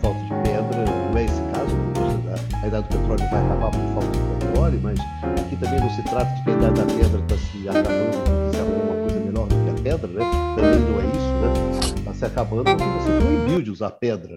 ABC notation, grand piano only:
X:1
M:3/4
L:1/8
Q:"Swing" 1/4=146
K:Abmix
V:1 name="Grand piano"
a3 g a a- | a2 z4 | a3 g a a- | a2 z4 |
a3 g a =g- | =g2 z4 | [K:Fmix] z6 | z6 |
z6 | z6 | z6 |]
V:2 name="Grand piano"
z [E,A,DG]3 [D,G,CF] z | [D,G,_C_F] [=C,=F,B,E]2 [C,F,B,=F] z2 | z2 [C,F,B,E] z [C,F,B,C] z | [D,G,_C_F] [=C,=F,B,E]2 [D,G,=C=F] z2 |
z [D,G,CF] z4 | z [=E,=A,=D=G]3 z2 | [K:Fmix] z [G,CFA]3 z2 | [A,DGB] z3 [F,B,EG] z |
z3 [A,DGB] z2 | z [G,CFA]3 z2 | z [G,CFA]3 z2 |]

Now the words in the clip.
falta de pedra, não é esse caso, né? a, indústria da, a idade do petróleo não vai acabar por falta de petróleo, mas aqui também não se trata de que a idade da pedra está se acabando porque se arrumou uma coisa melhor do que a pedra, né? também não é isso, né? está se acabando porque você proibiu de usar pedra.